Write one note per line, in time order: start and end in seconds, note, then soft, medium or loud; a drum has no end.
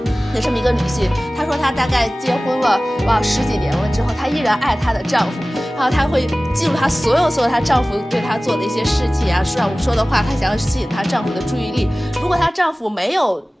0.04 0.60 G#1 loud
0.04 5.87 B2 medium
0.04 2.59 G#3 medium
0.04 2.57 B3 medium
0.04 2.58 D#4 medium
0.04 8.80 D#4 medium
0.04 5.87 A#5 medium
0.04 kick loud
0.04 closed hi-hat medium
0.04 crash medium
0.42 1.10 B4 loud
0.42 closed hi-hat medium
0.64 0.95 C#2 medium
0.79 snare loud
0.79 closed hi-hat medium
1.00 1.14 G#1 loud
1.00 snare medium
1.11 1.16 B4 medium
1.15 1.69 D#2 medium
1.15 1.92 A#4 loud
1.15 closed hi-hat medium
1.52 closed hi-hat medium
1.74 1.87 D#2 medium
1.74 snare soft
1.89 2.27 G4 medium
1.89 kick loud
1.89 closed hi-hat medium
2.26 2.64 G#4 medium
2.26 snare loud
2.26 closed hi-hat medium
2.62 2.95 B3 medium
2.62 2.95 D#4 medium
2.62 2.96 G#4 medium
2.62 2.96 B4 loud
2.62 3.01 B4 medium
2.62 closed hi-hat medium
2.96 3.52 G#1 loud
2.96 5.50 B3 medium
2.96 5.51 D#4 medium
2.96 5.51 G#4 medium
2.96 kick loud
2.96 closed hi-hat medium
3.01 4.06 G#4 medium
3.01 5.52 A#4 medium
3.36 snare soft
3.36 closed hi-hat medium
3.57 3.88 C#2 medium
3.72 snare loud
3.72 closed hi-hat medium
3.93 4.06 G#1 loud
4.09 4.62 D#2 medium
4.09 closed hi-hat medium
4.32 snare medium
4.45 closed hi-hat medium
4.67 4.80 D#2 medium
4.82 kick medium
4.82 closed hi-hat medium
5.05 snare medium
5.19 snare loud
5.19 closed hi-hat medium
5.42 snare soft
5.54 5.87 B3 medium
5.54 5.88 D#4 medium
5.54 5.88 G#4 medium
5.54 5.89 A#4 medium
5.54 closed hi-hat medium
5.89 6.45 D#2 loud
5.89 8.43 A#2 medium
5.89 8.82 A#2 medium
5.89 8.82 D#3 medium
5.89 8.44 G#3 medium
5.89 8.44 D#4 medium
5.89 kick loud
5.89 closed hi-hat medium
6.29 closed hi-hat medium
6.33 7.03 B4 loud
6.50 6.81 G#2 medium
6.65 snare loud
6.65 closed hi-hat medium
6.87 7.00 D#2 loud
6.87 snare medium
7.02 7.55 A#1 medium
7.02 7.77 A#4 loud
7.02 closed hi-hat medium
7.39 closed hi-hat medium
7.60 7.73 A#1 medium
7.60 snare soft
7.75 8.10 G4 medium
7.75 kick loud
7.75 closed hi-hat medium
8.11 8.49 G#4 loud
8.11 snare loud
8.11 closed hi-hat medium
8.47 8.80 A#2 medium
8.47 8.81 D#4 medium
8.47 8.81 G#4 medium
8.47 8.86 B4 medium
8.47 closed hi-hat medium
8.83 9.38 C#2 loud
8.83 11.74 C#3 medium
8.83 11.75 E3 medium
8.83 11.20 B3 medium
8.83 11.75 B3 medium
8.83 11.21 D#4 medium
8.83 11.21 E4 medium
8.83 9.91 G#4 medium
8.83 kick loud
8.83 closed hi-hat medium
8.87 11.22 G#4 medium
9.21 snare soft
9.21 closed hi-hat medium
9.42 9.73 G2 medium
9.57 snare loud
9.57 closed hi-hat medium
9.80 9.92 C#2 loud
9.93 10.48 G#1 medium
9.93 closed hi-hat medium
10.17 snare medium
10.30 closed hi-hat medium
10.53 10.66 G#1 medium
10.67 kick medium
10.67 closed hi-hat medium
10.91 snare medium
11.04 snare loud
11.04 closed hi-hat medium
11.22 11.72 B3 medium
11.22 11.72 D#4 medium
11.22 11.73 E4 medium
11.22 11.73 G#4 medium
11.27 snare soft
11.40 11.59 C#2 medium
11.40 closed hi-hat medium
11.73 12.31 G#1 medium
11.73 12.48 B2 medium
11.73 12.48 B3 medium
11.73 12.48 D#4 medium
11.73 12.48 G#4 medium
11.73 12.48 A#5 medium
11.73 kick loud
11.73 closed hi-hat medium
11.78 maracas medium
12.13 12.48 B4 medium
12.13 closed hi-hat medium
12.13 triangle medium
12.13 maracas loud
12.35 12.48 C#2 medium
12.35 maracas soft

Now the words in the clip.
那这么一个女性，她说她大概结婚了哇十几年了之后，她依然爱她的丈夫，然后她会记录她所有所有她丈夫对她做的一些事情啊，说说的话，她想要吸引她丈夫的注意力。如果她丈夫没有。